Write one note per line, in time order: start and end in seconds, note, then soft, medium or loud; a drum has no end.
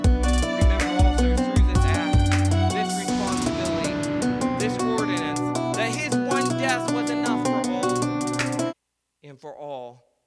0.00 3.04 D4 medium
0.04 0.41 B1 loud
0.04 3.05 F#3 medium
0.04 0.22 B3 medium
0.04 3.05 B3 medium
0.04 kick loud
0.04 closed hi-hat medium
0.23 0.41 F#4 medium
0.23 0.77 D5 medium
0.23 closed hi-hat soft
0.28 closed hi-hat medium
0.33 closed hi-hat medium
0.38 closed hi-hat medium
0.42 0.78 E4 medium
0.42 closed hi-hat medium
0.61 0.80 B1 loud
0.61 kick medium
0.61 closed hi-hat medium
0.80 1.16 D4 medium
0.80 1.16 F#5 loud
0.80 clap loud
0.80 closed hi-hat medium
0.99 1.36 B1 loud
0.99 kick loud
0.99 closed hi-hat medium
1.18 1.36 B3 medium
1.18 closed hi-hat medium
1.37 1.55 C4 medium
1.37 closed hi-hat medium
1.56 1.74 B1 loud
1.56 1.74 B3 medium
1.56 kick loud
1.56 closed hi-hat medium
1.75 1.93 F#2 loud
1.75 1.93 F#4 medium
1.75 2.47 G5 medium
1.75 kick loud
1.75 closed hi-hat medium
1.82 closed hi-hat medium
1.88 closed hi-hat soft
1.94 2.48 D4 medium
1.94 closed hi-hat medium
2.13 2.68 F#2 loud
2.13 kick medium
2.13 closed hi-hat soft
2.20 closed hi-hat medium
2.26 closed hi-hat medium
2.32 clap loud
2.32 closed hi-hat medium
2.39 closed hi-hat medium
2.45 closed hi-hat medium
2.51 2.69 E4 medium
2.51 3.05 F#5 medium
2.51 closed hi-hat medium
2.70 2.88 F#4 medium
2.70 closed hi-hat medium
2.89 open hi-hat medium
3.08 8.73 B2 medium
3.08 3.26 B3 medium
3.08 8.73 B3 medium
3.08 6.09 D4 medium
3.08 6.09 F#4 medium
3.08 closed hi-hat medium
3.08 downlifter medium
3.27 3.45 F#4 medium
3.27 closed hi-hat soft
3.32 closed hi-hat medium
3.37 closed hi-hat medium
3.42 closed hi-hat medium
3.46 3.82 E4 medium
3.46 closed hi-hat medium
3.65 closed hi-hat medium
3.84 4.20 D4 medium
3.84 closed hi-hat medium
4.03 closed hi-hat medium
4.22 4.39 B3 medium
4.22 closed hi-hat medium
4.41 4.58 C4 medium
4.41 closed hi-hat medium
4.60 4.77 B3 medium
4.60 closed hi-hat medium
4.79 4.96 F#4 medium
4.79 closed hi-hat medium
4.98 5.52 D4 medium
4.98 closed hi-hat medium
5.17 closed hi-hat medium
5.36 closed hi-hat medium
5.55 5.72 E4 medium
5.55 closed hi-hat medium
5.74 5.91 F#4 medium
5.74 closed hi-hat medium
5.93 closed hi-hat medium
6.12 6.29 B3 medium
6.12 8.73 D4 medium
6.12 8.73 F#4 medium
6.12 closed hi-hat medium
6.12 swell medium
6.31 6.48 F#4 medium
6.31 closed hi-hat soft
6.36 closed hi-hat medium
6.41 closed hi-hat medium
6.45 closed hi-hat medium
6.50 6.86 E4 medium
6.50 closed hi-hat medium
6.69 closed hi-hat medium
6.88 7.24 D4 medium
6.88 closed hi-hat medium
7.07 closed hi-hat medium
7.26 7.43 B3 medium
7.26 closed hi-hat medium
7.45 7.62 C4 medium
7.45 closed hi-hat medium
7.64 7.81 B3 medium
7.64 closed hi-hat medium
7.83 8.00 F#4 medium
7.83 closed hi-hat medium
7.89 closed hi-hat medium
7.96 closed hi-hat soft
8.02 8.55 D4 medium
8.02 closed hi-hat medium
8.21 closed hi-hat soft
8.27 closed hi-hat soft
8.33 closed hi-hat medium
8.40 clap loud
8.40 closed hi-hat medium
8.46 closed hi-hat medium
8.52 closed hi-hat medium
8.59 8.73 E4 medium
8.59 closed hi-hat medium